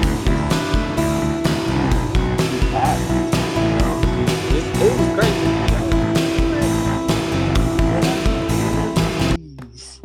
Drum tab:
HH |o---o---o---o---|o---o---o---o---|o---o---o---o---|o---o---o---o---|
SD |----o-------o---|----o-------o---|----o-------o---|----o-------o---|
FT |----------------|----------------|----------------|----------------|
BD |o-o---o---------|o-o---o---------|o-o---o---------|o-o---o---------|

HH |o---o---o---o---|
SD |----o-------o-o-|
FT |---------------o|
BD |o-o---o---------|